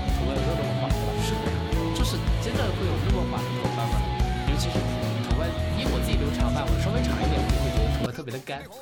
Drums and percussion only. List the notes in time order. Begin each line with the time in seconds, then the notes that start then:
0.08 kick, open hi-hat
0.36 snare, open hi-hat
0.64 snare, open hi-hat
0.90 kick, open hi-hat
1.18 open hi-hat
1.32 snare
1.46 snare, open hi-hat
1.72 kick, open hi-hat
2.00 kick, open hi-hat
2.27 kick, open hi-hat
2.55 snare, open hi-hat
2.83 open hi-hat
3.10 kick, open hi-hat
3.38 open hi-hat
3.51 snare
3.64 snare, open hi-hat
3.92 kick, open hi-hat
4.20 kick, open hi-hat
4.47 kick, open hi-hat
4.75 snare, open hi-hat
5.03 open hi-hat
5.31 kick, open hi-hat
5.59 open hi-hat
5.86 snare, open hi-hat
6.13 kick, open hi-hat
6.40 kick, open hi-hat
6.68 kick, open hi-hat
6.96 snare
7.09 snare
7.22 snare
7.37 snare
7.49 kick, crash
7.77 kick, ride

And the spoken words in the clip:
头发没有那么滑的吧？什么呀？就是真的会有那么滑的头发吗？尤其是头发，因为我自己留长发，我稍微长一点，我就会觉得头发特别的干。